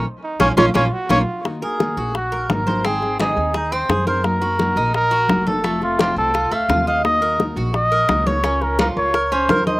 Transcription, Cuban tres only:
X:1
M:4/4
L:1/8
Q:1/4=172
K:Abmix
V:1 name="Cuban tres"
z2 [B,DF] [B,DF] [B,DF] z [B,DF] z | z B2 G2 B2 c | C2 E2 A C A B- | B G2 E2 G2 =A |
=A,2 C2 F A, F e- | e B2 G2 B2 d | D2 F2 B D B e |]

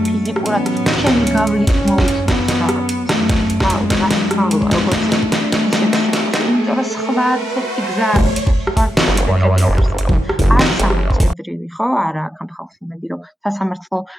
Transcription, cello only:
X:1
M:4/4
L:1/8
Q:1/4=148
K:F#m
V:1 name="Cello"
A,2 B,3 C3 | C3 B,4 A,- | A,2 G,3 G,3 | A,3 A, A,3 A, |
A,2 A,2 A, A, A, A, | z8 | z8 |]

